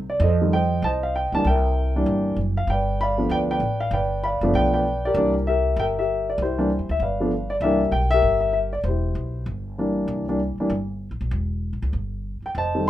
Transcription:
Already playing: upright bass C3
0.10 grand piano D5
0.20 upright bass F2, grand piano D#5
0.24 grand piano A4 C5
0.42 grand piano D#3 G3 A3 C4
0.53 grand piano C5 D#5 G5
0.82 upright bass C2, grand piano C5 D#5 A5
1.03 grand piano F5
1.16 grand piano G5
1.32 upright bass C#2, grand piano E3 G3 A#3 D4 A5
1.44 upright bass C2, grand piano G5
1.49 grand piano A#4 E5
1.96 grand piano E3 G3 A#3 D4
2.06 upright bass G1
2.36 upright bass F#1
2.57 grand piano F5
2.67 upright bass G1, grand piano G5
2.72 grand piano B4 D5
3.01 grand piano D5 F5 B5
3.18 grand piano F3 A3 B3 D4
3.29 upright bass D2, grand piano B4 D5 G5
3.51 grand piano B4 D5 G5
3.60 upright bass A1
3.80 grand piano F5
3.91 upright bass G1, grand piano B4 D5 G5
4.24 grand piano D5 F5 B5
4.41 upright bass F#1, grand piano F3 A3 B3 D4
4.54 upright bass B1, grand piano B4 D5 G5
4.74 grand piano B4 D5 G5
5.05 grand piano G4 A#4 D5
5.14 upright bass C2, grand piano E3 G3 A#3 D4
5.47 grand piano G4 A#4 E5
5.76 upright bass G1, grand piano G5
5.80 grand piano A#4 E5
5.99 grand piano G4 A#4 E5
6.30 grand piano D5
6.38 upright bass C2
6.42 grand piano E4 G4 C5
6.58 grand piano E3 G3 A#3 D4
6.79 upright bass E2
6.89 upright bass D2, grand piano E5
7.00 upright bass G1, grand piano B4 D5 F5
7.20 grand piano F3 A3 B3 D4
7.50 grand piano D5
7.60 upright bass C2, grand piano E3 G3 A#3 D4 E5
7.65 grand piano G4 A#4
7.91 upright bass B1, grand piano G5
8.11 grand piano G4 A#4 E5
8.22 upright bass G1
8.41 grand piano E5
8.53 grand piano E5
8.73 grand piano D5
8.84 upright bass E1, grand piano C5
8.88 grand piano E4 G4
9.15 upright bass B1
9.46 upright bass G1
9.78 grand piano E3 G3 A#3 D4
10.08 upright bass C2
10.28 grand piano E3 G3 A#3 D4
10.58 grand piano E3 G3 A#3 D4, muted upright bass stroke
10.70 upright bass G1
11.11 upright bass A#1
11.21 upright bass B1
11.31 upright bass E1
11.73 upright bass A#1
11.82 upright bass C#2
11.93 upright bass G1
12.42 grand piano G5, muted upright bass stroke
12.55 upright bass F1, grand piano C5 D#5 A5
12.75 grand piano D#3 G3 A3 C4

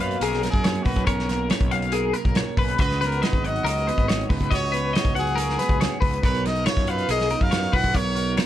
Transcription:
Already playing: picked electric bass F#2, clean electric guitar B2 A#3 C#4 A#4
0.00 clean electric guitar F#3 F5, trumpet B4, closed hi-hat
0.11 closed hi-hat
0.20 picked electric bass B1, clean electric guitar C#4 G#4, trumpet A#4, closed hi-hat
0.33 snare, closed hi-hat
0.43 clean electric guitar F#2 A#3 A#4, snare, closed hi-hat
0.50 picked electric bass F#2, trumpet G#4, kick, closed hi-hat
0.64 clean electric guitar C#5, snare, closed hi-hat
0.75 closed hi-hat
0.83 picked electric bass B1, clean electric guitar C#4 B4, trumpet F#4, kick, open hi-hat
0.96 picked electric bass B1, kick, closed hi-hat
1.05 picked electric bass B1, clean electric guitar B2 C#4 C#5, trumpet A#4, kick, closed hi-hat
1.20 snare
1.28 clean electric guitar A#3 A#4, snare, closed hi-hat
1.49 clean electric guitar C#4 C#5, snare, closed hi-hat
1.60 picked electric bass B1, kick, closed hi-hat
1.71 clean electric guitar F#3 F5, closed hi-hat
1.82 closed hi-hat
1.92 clean electric guitar G#4 A#4, closed hi-hat
2.13 clean electric guitar F#2 A#3 A#4, closed hi-hat
2.25 picked electric bass B1, kick, closed hi-hat
2.35 clean electric guitar C#5, snare, closed hi-hat
2.57 picked electric bass B1, clean electric guitar C#4 B4, kick, open hi-hat
2.68 closed hi-hat
2.78 picked electric bass C#2, clean electric guitar C#3 F#4 D#5, trumpet B4, kick, closed hi-hat
2.90 snare, closed hi-hat
3.01 clean electric guitar B3 B4, snare, closed hi-hat
3.06 trumpet A#4
3.12 closed hi-hat
3.22 clean electric guitar D#4 D#5, snare, closed hi-hat
3.27 trumpet B4
3.33 picked electric bass G#1, kick, closed hi-hat
3.42 clean electric guitar F#3 F#5, closed hi-hat
3.46 trumpet D#5
3.56 closed hi-hat
3.64 picked electric bass C#2, clean electric guitar F#4 A#4, closed hi-hat
3.68 trumpet D#5
3.78 closed hi-hat
3.86 clean electric guitar G#2 B3 B4, closed hi-hat
3.97 picked electric bass G#1, kick, closed hi-hat
4.08 clean electric guitar C#5, snare, closed hi-hat
4.21 closed hi-hat
4.29 picked electric bass C#2, clean electric guitar D#4 B4, kick, open hi-hat
4.41 picked electric bass C#2, kick, closed hi-hat
4.51 picked electric bass C#2, clean electric guitar C#3 F#4 D#5, trumpet C#5, kick, closed hi-hat
4.72 clean electric guitar B3 B4, closed hi-hat
4.93 clean electric guitar D#4 D#5, trumpet C#5, snare, closed hi-hat
5.05 picked electric bass C#2, kick, closed hi-hat
5.15 clean electric guitar F#3 F#5, trumpet G#4, closed hi-hat
5.27 closed hi-hat
5.36 clean electric guitar A#4, closed hi-hat
5.40 clean electric guitar F#4
5.50 snare
5.59 clean electric guitar G#2 B3 B4, snare, closed hi-hat
5.69 picked electric bass C#2, kick
5.81 clean electric guitar C#5, snare, closed hi-hat
6.01 picked electric bass C#2, clean electric guitar B4, kick, open hi-hat
6.06 clean electric guitar D#4
6.14 closed hi-hat
6.23 picked electric bass B1, clean electric guitar B2 A#4 C#5, trumpet B4, kick, closed hi-hat
6.34 closed hi-hat
6.45 clean electric guitar D#4 A#4, trumpet D#5, snare, closed hi-hat
6.56 closed hi-hat
6.66 clean electric guitar F4 C#5, trumpet C#5, snare, closed hi-hat
6.77 picked electric bass F#2, kick, snare, closed hi-hat
6.87 clean electric guitar B3 F5, trumpet B4, closed hi-hat
6.98 closed hi-hat
7.09 picked electric bass B1, clean electric guitar G#4 A#4, trumpet D#5, closed hi-hat
7.20 snare, closed hi-hat
7.30 clean electric guitar F#2 D#4 A#4, closed hi-hat
7.40 picked electric bass F#2, trumpet F5, kick, closed hi-hat
7.51 clean electric guitar C#5, snare, closed hi-hat
7.63 closed hi-hat
7.73 picked electric bass B1, clean electric guitar F4 B4, trumpet F#5, kick, open hi-hat
7.84 picked electric bass B1, kick, closed hi-hat
7.94 picked electric bass B1, clean electric guitar B2 A#4 C#5, trumpet C#5, kick, closed hi-hat
8.15 clean electric guitar D#4 A#4, closed hi-hat
8.37 clean electric guitar F4 C#5, snare, closed hi-hat

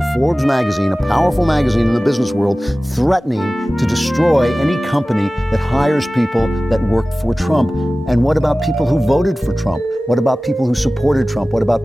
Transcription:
0.00 fretless electric bass D2, muted trumpet F5
0.33 muted trumpet D#5
0.98 fretless electric bass C2, vibraphone A3 D4 G4 B4, muted trumpet D5
1.33 fretless electric bass G1, muted trumpet D5
1.99 vibraphone A3 D4 G4 B4
2.68 fretless electric bass C2
3.34 vibraphone G3 A#3 C4 F4, muted trumpet A4
3.69 fretless electric bass D#2, muted trumpet A#4
4.04 muted trumpet C5
4.35 vibraphone G3 C4 F4 A#4, muted trumpet D5
5.05 muted trumpet A4
5.38 fretless electric bass F1
5.70 vibraphone G3 C4 F4 A4
6.37 fretless electric bass F1, vibraphone G3 C4 F4 A4
7.06 vibraphone D#5
7.38 fretless electric bass F2, vibraphone G3 C4 F4 A4 G5
7.59 vibraphone A5
7.74 fretless electric bass D2
8.07 fretless electric bass A#1
8.41 vibraphone D#5
8.60 vibraphone F5
8.74 vibraphone D5
9.08 vibraphone G4
9.41 fretless electric bass A1, vibraphone A#4
9.75 vibraphone A4
9.95 vibraphone A#4
10.43 vibraphone C5
10.77 fretless electric bass G#1, vibraphone A#4
10.97 vibraphone G#4

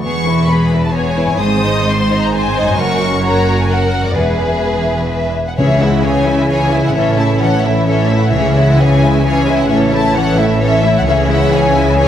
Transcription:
Already playing: harp E3 B3 E4
0.00 double bass section E1, cello section E2, violin section B3 C#6, harp G#4
0.05 violin section G#4
0.27 violin section E4 B4
0.49 violin section B3 G#4 B5, viola section B4
0.72 violin section E4 B4
0.84 violin section A5
0.93 violin section B3 G#4 G#5, viola section C#5
1.17 violin section E4 B4
1.24 harp G#2
1.29 harp C4
1.33 harp D#4
1.37 violin section C4 C5 D#6, harp G#4, viola section C5
1.42 double bass section G#1, cello section G#2
1.65 violin section D#4 D#5
1.88 violin section C4 C5 C6
2.11 violin section D#4 D#5
2.23 violin section A#5
2.34 violin section C4 C5 G#5, viola section C5
2.56 violin section D#4 D#5
2.61 harp F#2
2.66 harp A#3
2.70 harp F#4
2.75 harp A#4
2.79 double bass section F#1, cello section F#2, violin section F#4 A#4 C#6, viola section A#4
3.24 violin section F#4 A#4 A#5, viola section C#5
3.62 violin section G#5
3.69 violin section F#4 A#4 F#5, viola section A#4
4.00 harp E2
4.04 harp G#3, violin section D5
4.09 harp G#4
4.14 cello section E2, violin section G#4 B4, harp B4
4.18 double bass section E1, viola section B4, violin section E5
5.12 violin section E5
5.47 violin section F#5
5.58 double bass section C#2, timpani C#3, cello section C#3, harp C#3, viola section E3 C#4, french horn section E3 C#4, violin section G#4 C#5 E5
5.81 viola section G#3 E4, harp G#3, violin section E4 E5 F#5
6.02 viola section E3 C#4, harp C#4, violin section G#4 C#5 G#5
6.26 viola section G#3 E4, harp G#3, violin section E4 E5
6.49 viola section E3 C#4, harp E4, violin section G#4 C#5 G#5
6.73 viola section G#3 E4, harp G#3, violin section E4 E5
6.86 violin section F#5
6.95 double bass section A1, cello section A2, harp A2, viola section E3 C#4, violin section A4 C#5 E5
7.18 harp A3, viola section A3 E4, violin section E4 E5 A5
7.41 viola section E3 C#4, harp E3, violin section A4 C#5 F#5
7.64 viola section A3 E4, harp A3, violin section E4 E5
7.87 viola section E3 C#4, harp E4, violin section A4 C#5 E5
8.09 viola section A3 E4, harp A3, violin section E4 E5
8.22 violin section F#5
8.32 double bass section C#2, cello section C#3, harp C#3, viola section E3 C#4, french horn section E3 C#4, violin section G#4 C#5 E5
8.56 harp G#3, viola section G#3 E4, violin section E4 E5 F#5
8.79 viola section E3 C#4, harp C#4, violin section G#4 C#5 G#5
9.03 harp G#3, viola section G#3 E4, violin section E4 E5
9.25 viola section E3 C#4, harp E4, violin section G#4 C#5 G#5
9.48 viola section G#3 E4, harp G#3, violin section E4 E5
9.61 violin section F#5
9.69 double bass section A1, cello section A2, harp A2, viola section E3 C#4, violin section A4 C#5 E5
9.92 harp A3, viola section A3 E4, violin section E4 E5 A5
10.15 viola section E3 C#4, harp E3, violin section A4 C#5 F#5
10.37 viola section A3 E4, harp A3, violin section E4 E5
10.60 viola section E3 C#4, harp E4, violin section A4 C#5 E5
10.83 viola section A3 E4, harp A3, violin section E4 E5
10.97 violin section F#5
11.06 double bass section C#2, cello section C#3, harp C#3, viola section E3 C#4, french horn section E3 C#4, violin section G#4 C#5 E5
11.28 harp G#3, viola section G#3 E4, violin section E4 E5 F#5
11.52 viola section E3 C#4, harp C#4, violin section G#4 C#5 G#5
11.76 viola section G#3 E4, harp G#3, violin section E4 E5
11.97 viola section E3 C#4, harp E4, violin section G#4 C#5 G#5

